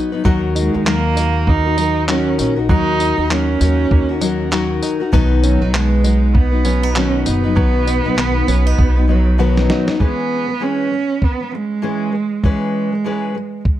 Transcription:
Already playing: F#3 B3 D#4 F#4 B4
0.12 F#3 B3 D#4 B4
0.24 D#2 D#3 F#3 D#4 F#4 A#4, kick
0.55 G#3 D#4, tambourine
0.73 D#2 D#4 F#4 A#4
0.85 D#3 F#3 A#3 D#4 F#4 A#4, clap
1.16 F#3 D#4 F#4 A#4, tambourine
1.47 A#3 D#4, kick
1.65 D#4 F#4 A#4
1.77 F#3 D#4 F#4 A#4, tambourine
2.08 D#3 F#3 C#4 D#4 F#4 A#4, clap
2.38 A#1 C#4 D#4, tambourine
2.56 D#4 F#4 A#4
2.69 D#2 D#3 F#3 D#4 F#4 A#4, kick
3.00 D#4, tambourine
3.17 D#2 D#4 F#4 A#4
3.30 D#3 F#3 A#3 C#4 D#4 F#4 A#4, clap
3.59 D#2 F#3 D#4 F#4 A#4, tambourine
3.91 D#2 A#3, kick
4.09 D#4 F#4 A#4
4.21 F#3 D#4 F#4 A#4, tambourine
4.51 D#3 F#3 D#4 F#4 A#4, clap
4.82 D#4, tambourine
5.00 D#4 F#4 A#4
5.12 B1 B2 D#3 F#3 B3 D#4 B4, kick
5.43 F#3 C#4, tambourine
5.61 B1 F#3 B3 D#4 B4
5.73 B2 D#3 F#3 G#3 B3 D#4 B4, clap
6.04 F#3 B3 D#4 B4, tambourine
6.35 B3, kick
6.52 F#3 B3 D#4 B4
6.64 F#3 B3 C#4 D#4 B4, tambourine
6.83 D#4
6.95 B2 D#3 F#3 B3 C#4 D#4 F#4 B4, clap
7.26 F#1 B3 D#4, tambourine
7.43 F#3 B3 D#4 B4
7.55 B1 B2 D#3 F#3 B3 D#4 B4, kick
7.87 D#4, tambourine
8.04 B1 F#3 B3 D#4 B4
8.16 B2 D#3 F#3 B3 D#4 B4, clap
8.47 B1 F#3 B3 C#4 D#4 B4, tambourine
8.67 D#4
8.78 B1 B3, kick
8.96 F#3 B3 D#4 B4
9.08 F#3 B3 D#4 B4
9.38 B2 D#3 F#3 B3 D#4 F#4 B4
9.57 snare
9.70 D#4, snare
9.87 F#3 B3 D#4 B4, snare
10.00 E3 G#3 B3 C#4 G#4 B4, kick
10.48 E3 G#3
10.60 E3 G#3 C#4 G#4 B4
10.91 E3 G#3
11.22 B3, kick
11.40 E3 G#3
11.52 E3 G#3
11.82 E3 G#3 C#4 G#4 B4
12.12 E3 G#3
12.44 E3 G#3 C#4 G#4 B4, kick
12.92 E3 G#3
13.04 E3 G#3 C#4 G#4 B4
13.35 E3 G#3
13.65 kick

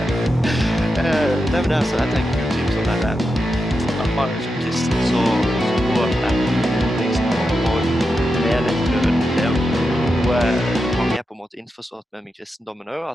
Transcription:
0.07 A#1 A#2 F3 A#3, kick, open hi-hat
0.25 E1 E2 B2, kick, open hi-hat
0.44 E1 E2 B2, snare, open hi-hat
0.60 A1 A2 E3 A3, kick, open hi-hat
0.78 kick, open hi-hat
0.95 E1 E2 B2 E3, kick, open hi-hat
1.12 G1 G2 D3 G3, snare, open hi-hat
1.30 open hi-hat
1.47 E1 E2 B2 E3, kick, open hi-hat
1.64 E1 E2 B2, kick, open hi-hat
1.81 A1 A2 E3 A3, snare, open hi-hat
1.99 B1 B2 F#3 B3, kick, open hi-hat
2.15 E1 E2 B2 E3, kick, open hi-hat
2.32 D2 D3 A3 D4, kick, open hi-hat
2.50 E1 E2 B2 E3, snare, open hi-hat
2.68 A1 A2 E3 A3, kick, open hi-hat
2.85 A#1 A#2 F3 A#3, kick, open hi-hat
3.02 E1 E2 B2, kick
3.19 E1 E2 B2, snare, open hi-hat
3.36 A1 A2 E3 A3, kick, open hi-hat
3.54 kick, open hi-hat
3.71 E1 E2 B2 E3, kick, open hi-hat
3.87 G1 G2 D3 G3, snare, open hi-hat
4.04 A1 A2 E3 A3, kick, open hi-hat
4.39 B2 F#3 B3
4.56 E2 B2 E3
4.75 B3
4.91 B1 B2 F#3 B3, kick, crash
5.08 B1 B2 F#3 B3 D#4, ride
5.25 B1 B2 F#3 B3, snare, ride
5.43 B1 B2 F#3 B3 G4, kick, ride
5.59 A2 B2 F#3 B3 F#4, ride
5.78 A2 B2 F#3 B3, kick, ride
5.95 E2 B2 F#3 B3, snare, ride
6.11 B1 B2 F#3 B3 D#4, kick, ride
6.28 B1 B2 F#3 B3, kick, ride
6.46 B1 B2 F#3 B3 C4, snare, ride
6.63 B1 B2 F#3 B3, snare, ride
6.73 A3
6.80 B1 B2 F#3 B3, kick, ride
6.97 A2 B2 F#3 B3, ride
7.15 A2 B2 F#3 B3, kick, ride
7.31 E2 B2 F#3 B3, snare, ride
7.49 B1 B2 F#3 B3 E4, kick, ride
7.66 E1 E2 B2 E3, kick, ride
7.83 E1 E2 B2 E3, snare, ride
8.00 E1 E2 B2 E3 G4, snare, ride
8.17 E1 E2 B2 E3, kick, ride
8.34 D#2 E2 B2 E3 F#4, ride
8.51 D#2 E2 B2 E3, kick, ride
8.68 A1 E2 B2 E3 E4, snare, ride
8.86 E1 E2 B2 E3 C4, kick, ride
9.03 E1 E2 B2 E3 B3, kick, ride
9.21 E1 E2 B2 E3, snare, ride
9.30 C4
9.38 E1 E2 B2 E3, snare, ride
9.55 E1 E2 B2 E3 B3, kick, ride
9.73 D#2 E2 B2 E3, snare
9.89 D#2 E2 B2 E3 B3
10.06 A1 E2 B2 E3, mid tom
10.24 E1 E2 B2 E3 B3, kick
10.40 B1 B2 F#3 B3, kick, crash
10.58 B1 B2 F#3 B3 D#4, ride
10.75 B1 B2 F#3 B3 F#4, snare, ride
10.93 B1 B2 F#3 B3 G4, kick, ride
11.10 A2 B2 F#3 B3 F#4, ride

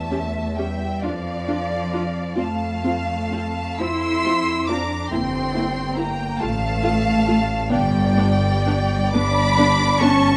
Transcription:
Already playing: E2 A3 E5 A5
0.11 C#4 G4
0.55 G3 C#4 G4 E5 G5
1.02 F2 F3 D4 F4 D5 F5
1.48 D4 F4
1.92 D4 F4
2.36 F2 A3 C4 F4 F5 A5
2.83 C4 F4
3.32 C4 F4
3.79 F2 C4 E4 F4 C6 E6
4.25 C4 F4
4.67 C4 D4 F4 A#5 D6
5.10 G1 A#3 C4 E4 G5 C6
5.54 A#3 E4
5.95 A#3 E4 G5 A#5
6.38 A1 A3 F4 F5 A5
6.83 A3 F4
7.27 A3 F4
7.71 G1 G3 B3 D4 D5 G5
8.17 B3 D4
8.66 B3 D4
9.13 G1 B3 D4 B5 D6
9.58 B3 D4
9.99 B3 C#4 D4 A5 C#6

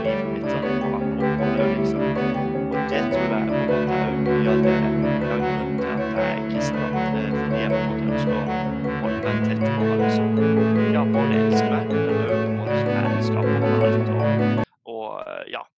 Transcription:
Already playing: F#4 B4
0.05 D2 G3 G4 C#5
0.25 E4 G4
0.44 C#3 D4 G4 D5
0.63 B3 G4 B4 C#5
0.81 G4 G5
1.01 C#4 G4
1.20 D3 G4 B4
1.39 B3 E4 G4 C#5
1.58 G3 G4 C#5
1.77 E4 G4
1.96 C#3 D4 G4 D5
2.16 B3 G4 B4 C#5
2.34 G4 G5
2.54 C#4 G4
2.73 D3 G4 B4
2.92 B3 E4 C#5
3.11 D2 F#3 F#4 B4 C#5
3.30 E4 F#4
3.49 C#3 D4 F#4 D5
3.68 A3 F#4 B4
3.87 F#3 F#4 F#5
4.06 C#4 F#4
4.25 D3 F#4 B4
4.45 A3 E4 F#4 C#5
4.63 F#3 F#4 B4 C#5
4.83 E4 F#4
5.02 C#3 D4 F#4 D5
5.21 A3 F#4 B4
5.40 F#3 F#4 F#5
5.59 C#4 F#4
5.78 D3 F#4 B4
5.97 A3 E4 C#5
6.16 D2 F#3 A4 B4 C#5
6.36 E4 A4
6.55 C#3 D4 A4 D5
6.73 A3 A4 B4
6.93 F#3 F#4 A4 F#5
7.12 C#4 A4
7.31 D3 F#4 A4 B4
7.50 A3 E4 A4 C#5
7.70 F#3 A4 B4 C#5
7.88 E4 A4
8.08 C#3 D4 A4 D5
8.27 A3 A4 B4
8.46 F#3 F#4 A4 F#5
8.65 C#4 A4
8.84 D3 F#4 A4 B4
9.04 A3 E4 C#5
9.23 A2 G#3 F#4 G#4 B4
9.42 B4
9.61 C#3 F#4 C#5
9.80 A3 E4 A4
9.99 G#3 B4 F#5
10.19 G#4
10.37 E3 C#4 A4
10.57 A3 G#4 B4
10.76 G#3 F#4 B4
10.95 B4
11.14 C#3 F#4 C#5
11.33 A3 E4 A4
11.52 G#3 B4 F#5
11.71 G#4
11.90 E3 C#4 A4
12.09 A3 G#4 B4
12.28 A2 A3 F#4 C#5
12.48 C#5
12.66 C#3 F#4 D5
12.86 B3 D4 B4
13.05 A3 C#5 A5
13.24 A4
13.43 D3 C#4 B4
13.62 B3 A4 C#5
13.81 A3 F#4 C#5
14.00 C#5
14.19 C#3 F#4 D5
14.39 B3 D4 B4
14.57 A3 C#5 A5

